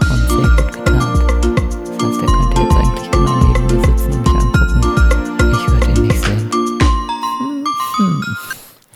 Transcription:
0.01 0.35 A#1 loud
0.01 6.77 F3 medium
0.01 2.26 A#3 medium
0.01 2.26 D4 medium
0.01 0.13 F6 medium
0.01 kick loud
0.01 crash loud
0.01 shaker medium
0.16 shaker soft
0.29 0.41 A#3 medium
0.29 0.41 D4 medium
0.29 0.41 F4 medium
0.29 0.41 D6 medium
0.29 closed hi-hat medium
0.29 shaker medium
0.44 0.66 A1 medium
0.44 0.55 F6 medium
0.44 kick loud
0.44 shaker medium
0.58 cross-stick medium
0.58 shaker medium
0.72 shaker soft
0.86 0.97 A#1 loud
0.86 0.97 A#3 medium
0.86 0.98 D4 medium
0.86 0.98 F4 medium
0.86 0.98 F6 medium
0.86 cross-stick medium
0.86 closed hi-hat medium
0.86 shaker medium
1.00 1.12 D6 medium
1.00 shaker medium
1.14 1.48 A#1 loud
1.14 shaker medium
1.29 cross-stick medium
1.29 shaker medium
1.42 1.54 A#3 medium
1.42 1.54 D4 medium
1.42 1.54 F4 loud
1.42 closed hi-hat medium
1.42 shaker medium
1.57 1.68 A#1 medium
1.57 kick medium
1.57 cross-stick loud
1.57 shaker medium
1.71 shaker medium
1.85 shaker medium
1.99 2.11 A#3 medium
1.99 2.11 D4 medium
1.99 2.11 F4 medium
1.99 2.11 D6 medium
1.99 closed hi-hat medium
1.99 shaker medium
2.14 shaker medium
2.28 2.61 F1 loud
2.28 4.52 C4 medium
2.28 4.52 A4 medium
2.28 2.39 C6 medium
2.28 shaker medium
2.42 shaker soft
2.56 2.67 A3 medium
2.56 2.67 C4 medium
2.56 2.68 F4 medium
2.56 2.67 A5 medium
2.56 closed hi-hat medium
2.56 shaker medium
2.70 2.93 F1 medium
2.70 2.82 C6 medium
2.70 kick loud
2.70 shaker medium
2.84 shaker medium
2.99 shaker medium
3.12 3.24 G1 medium
3.12 3.24 A3 medium
3.12 3.24 C4 medium
3.12 3.24 F4 medium
3.12 3.24 D6 medium
3.12 cross-stick medium
3.12 closed hi-hat medium
3.12 shaker medium
3.27 3.38 C6 medium
3.27 shaker medium
3.41 3.85 F1 medium
3.41 kick loud
3.41 shaker medium
3.55 cross-stick medium
3.55 shaker medium
3.69 3.80 A3 medium
3.69 3.81 C4 medium
3.69 3.81 F4 loud
3.69 closed hi-hat medium
3.69 shaker medium
3.84 4.17 A1 loud
3.84 kick loud
3.84 cross-stick loud
3.84 shaker medium
3.98 shaker medium
4.12 shaker soft
4.26 4.48 G1 loud
4.26 4.37 A3 medium
4.26 4.37 C4 medium
4.26 4.37 F4 medium
4.26 4.37 C6 medium
4.26 kick loud
4.26 closed hi-hat medium
4.26 shaker medium
4.40 shaker medium
4.54 4.88 A#1 loud
4.54 6.78 A#3 medium
4.54 6.78 D4 medium
4.54 4.66 F6 loud
4.54 kick loud
4.54 shaker medium
4.69 shaker soft
4.82 4.94 A#3 medium
4.82 4.94 D4 medium
4.82 4.94 F4 medium
4.82 4.94 D6 medium
4.82 closed hi-hat medium
4.82 shaker medium
4.97 5.19 A1 medium
4.97 5.08 F6 medium
4.97 kick medium
4.97 shaker medium
5.11 cross-stick medium
5.11 shaker medium
5.25 shaker soft
5.39 5.50 A#1 medium
5.39 5.50 A#3 medium
5.39 5.50 D4 medium
5.39 5.51 F4 medium
5.39 5.50 F6 medium
5.39 cross-stick medium
5.39 closed hi-hat medium
5.39 shaker medium
5.53 5.65 D6 medium
5.53 shaker medium
5.68 6.01 A#1 loud
5.68 shaker medium
5.82 cross-stick medium
5.82 shaker medium
5.95 6.07 A#3 medium
5.95 6.07 D4 medium
5.95 6.07 F4 loud
5.95 closed hi-hat medium
5.95 shaker medium
6.10 6.21 A#1 loud
6.10 kick loud
6.10 cross-stick loud
6.10 shaker medium
6.24 clap medium
6.24 shaker medium
6.38 shaker soft
6.52 6.63 A#3 medium
6.52 6.64 D4 medium
6.52 6.64 F4 medium
6.52 6.64 D6 medium
6.52 closed hi-hat medium
6.52 shaker medium
6.66 shaker medium
6.81 6.92 C6 medium
6.81 kick loud
6.81 snare medium
7.09 7.20 A#5 medium
7.23 7.34 C6 medium
7.66 7.77 D6 medium
7.80 7.91 C6 medium
7.94 8.05 D#6 medium
8.22 8.34 F6 medium

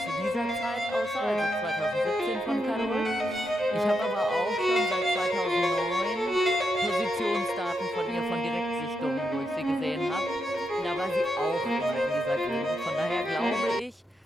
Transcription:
0.08 0.21 C#5 soft
0.22 0.35 C5 soft
0.35 0.48 A#3 soft
0.49 0.62 F5 medium
0.63 0.76 E5 medium
0.77 0.91 F5 medium
0.92 1.06 C5 medium
1.07 1.21 C#5 medium
1.22 1.35 G#3 medium
1.38 1.51 G5 medium
1.52 1.65 D#5 medium
1.67 1.79 G5 medium
1.81 1.92 D#5 medium
1.95 2.06 C5 medium
2.06 2.19 G#4 medium
2.20 2.33 F4 medium
2.35 2.47 D#4 medium
2.48 2.60 C#4 medium
2.61 2.74 C4 soft
2.75 2.88 A#3 medium
2.89 3.02 A3 medium
3.05 3.17 F#5 medium
3.20 3.32 D#5 medium
3.33 3.45 F#5 medium
3.49 3.60 D#5 medium
3.60 3.73 C5 medium
3.73 3.86 G#3 medium
3.89 4.02 D#5 medium
4.02 4.16 B4 medium
4.17 4.31 D#5 medium
4.31 4.45 B4 medium
4.47 4.61 A#4 medium
4.60 4.75 F#4 medium
4.76 4.90 F5 medium
4.91 5.05 C#5 medium
5.04 5.18 F5 medium
5.18 5.32 C#5 medium
5.32 5.46 A#4 medium
5.47 5.60 F4 medium
5.63 5.76 C#5 medium
5.77 5.90 A#4 medium
5.91 6.04 C#5 medium
6.05 6.18 A#4 medium
6.17 6.31 A4 medium
6.30 6.44 F#4 medium
6.46 6.60 F5 medium
6.60 6.74 C#5 medium
6.77 6.90 F5 medium
6.90 7.04 C#5 medium
7.05 7.18 A#4 medium
7.19 7.33 F4 medium
7.35 7.48 C#5 medium
7.49 7.63 A#4 medium
7.65 7.79 C#5 medium
7.80 7.94 A#4 medium
7.95 8.09 A4 medium
8.10 8.99 A#3 medium
9.01 9.16 C4 medium
9.17 9.32 D#4 soft
9.32 9.47 C#4 soft
9.48 9.64 D#4 soft
9.64 9.80 C#4 soft
9.80 9.96 C4 soft
9.97 10.11 F4 medium
10.12 10.26 C#5 medium
10.29 10.42 A#4 medium
10.44 10.57 C#5 medium
10.57 10.70 A#4 medium
10.71 10.84 G#4 medium
10.85 10.98 F4 medium
10.98 11.12 C#5 medium
11.12 11.26 C5 medium
11.26 11.40 C#5 medium
11.40 11.53 G#4 medium
11.53 11.67 A#4 medium
11.67 11.81 A#3 medium
11.82 11.96 D#5 medium
11.95 12.09 C5 medium
12.11 12.24 D#5 medium
12.27 12.39 C5 medium
12.38 12.52 F4 medium
12.50 12.65 A#3 medium
12.65 12.80 D#5 medium
12.79 12.94 C#5 medium
12.95 13.10 D#5 medium
13.10 13.25 F4 medium
13.26 13.40 G4 medium
13.40 13.54 A#3 medium
13.53 13.68 C#5 medium
13.68 13.79 A#4 medium

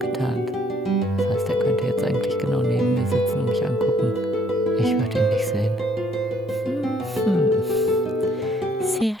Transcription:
0.00 0.97 B2 medium
0.00 0.69 D4 medium
0.00 0.34 F#4 medium
0.00 0.18 G4 medium
0.19 0.52 G4 medium
0.36 1.01 F#4 medium
0.54 1.02 G4 medium
0.70 1.02 D4 medium
0.85 1.01 G3 medium
1.01 2.91 G2 medium
1.18 1.43 B4 medium
1.34 1.64 A4 medium
1.49 1.80 B4 medium
1.65 2.29 A4 medium
1.81 2.13 B4 medium
1.97 2.63 D4 medium
2.14 2.46 B4 medium
2.30 2.95 A4 medium
2.47 2.95 B4 medium
2.64 2.96 D4 medium
2.79 2.95 B3 medium
2.97 4.94 G2 medium
3.12 3.38 B4 loud
3.28 3.63 A4 medium
3.47 3.80 B4 medium
3.64 4.32 A4 medium
3.81 4.14 B4 medium
3.99 4.65 E4 medium
4.15 4.48 B4 medium
4.33 4.99 A4 medium
4.49 4.98 B4 medium
4.66 4.98 E4 medium
4.83 4.98 B3 medium
4.99 6.96 A2 medium
5.15 5.41 C5 loud
5.32 5.62 B4 medium
5.47 5.78 C5 medium
5.64 6.30 B4 medium
5.79 6.12 C5 medium
5.97 6.64 F4 medium
6.13 6.47 C5 medium
6.31 6.99 B4 medium
6.48 7.00 C5 medium
6.66 7.00 F4 medium
6.83 7.00 C4 medium
7.00 8.39 B2 medium
7.16 7.44 A4 loud
7.34 7.68 G4 medium
7.52 7.87 A4 medium
7.69 8.43 G4 medium
7.88 8.22 A4 medium
8.05 8.43 D#4 medium
8.23 8.42 A4 medium
8.42 9.01 C3 medium
8.62 8.93 G4 medium
8.80 9.01 F#4 medium

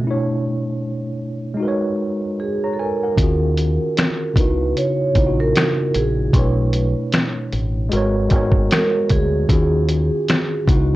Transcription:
0.00 1.54 B2 medium
0.00 1.56 A3 medium
0.00 0.11 C#4 medium
0.07 1.61 D4 medium
0.07 1.59 E4 medium
0.07 1.61 C#5 medium
1.54 3.12 G#3 medium
1.54 3.13 D#4 medium
1.60 3.14 F#4 medium
1.60 2.38 A#4 medium
1.65 2.40 B4 medium
1.65 2.41 C#5 medium
2.40 2.71 G#4 medium
2.64 2.78 C#5 soft
2.64 2.78 A#5 medium
2.73 2.79 A4 medium
2.79 4.41 A#4 medium
2.79 3.02 B4 soft
2.79 3.01 G#5 medium
3.03 3.41 A#4 medium
3.03 3.40 F#5 medium
3.16 3.77 D#2 medium
3.16 4.35 D#3 medium
3.16 4.36 C#4 medium
3.16 4.37 F4 medium
3.16 kick medium
3.16 closed hi-hat medium
3.21 4.38 F#4 medium
3.21 4.39 G#4 medium
3.57 closed hi-hat medium
3.97 finger snap medium
3.97 snare loud
3.97 closed hi-hat medium
4.34 4.72 C#2 medium
4.34 5.01 C#3 medium
4.34 5.02 B3 medium
4.34 5.03 D#4 medium
4.34 kick loud
4.34 closed hi-hat medium
4.38 5.04 E4 medium
4.38 5.05 F#4 medium
4.38 4.77 B4 medium
4.77 5.36 C#5 medium
4.77 closed hi-hat medium
5.13 5.52 A#1 medium
5.13 6.08 C#3 medium
5.13 6.09 B3 medium
5.13 6.10 D#4 medium
5.13 kick medium
5.13 closed hi-hat medium
5.18 6.11 E4 medium
5.18 5.25 F4 medium
5.26 6.15 F#4 medium
5.40 5.96 A#4 medium
5.56 finger snap medium
5.56 snare loud
5.56 closed hi-hat medium
5.94 6.31 A#1 medium
5.94 6.31 G#4 medium
5.94 closed hi-hat medium
6.32 6.93 B1 loud
6.32 7.55 B2 medium
6.32 7.56 A3 medium
6.32 7.57 D4 medium
6.32 7.09 B4 medium
6.32 kick medium
6.32 closed hi-hat medium
6.37 7.58 E4 medium
6.37 7.58 C#5 medium
6.73 closed hi-hat medium
7.12 finger snap medium
7.12 snare loud
7.12 closed hi-hat medium
7.53 7.89 A1 medium
7.53 closed hi-hat medium
7.89 8.28 G#1 medium
7.89 8.23 G#3 medium
7.89 8.24 F#4 medium
7.89 8.25 A#4 medium
7.89 closed hi-hat medium
7.95 8.26 B4 medium
7.95 8.27 C#5 loud
8.29 8.67 G#1 medium
8.29 9.24 G#3 medium
8.29 9.25 F#4 medium
8.29 9.25 A#4 medium
8.29 kick medium
8.29 closed hi-hat medium
8.34 9.26 B3 medium
8.34 9.27 C#5 medium
8.52 kick medium
8.71 9.11 A#4 loud
8.71 finger snap medium
8.71 snare loud
8.71 closed hi-hat medium
9.09 9.46 D2 medium
9.09 10.65 G#4 medium
9.09 kick medium
9.09 closed hi-hat medium
9.47 10.09 D#2 loud
9.47 10.66 D#3 medium
9.47 10.67 C#4 medium
9.47 10.68 F4 medium
9.47 kick medium
9.47 closed hi-hat medium
9.52 10.69 F#4 medium
9.52 10.70 G#4 medium
9.89 closed hi-hat medium
10.28 finger snap medium
10.28 snare loud
10.28 closed hi-hat medium
10.66 10.96 C#2 medium
10.66 10.96 C#3 medium
10.66 10.96 B3 medium
10.66 10.96 D#4 medium
10.66 10.87 F#4 medium
10.66 kick loud
10.66 closed hi-hat medium
10.71 10.96 E4 medium
10.71 10.96 F#4 medium

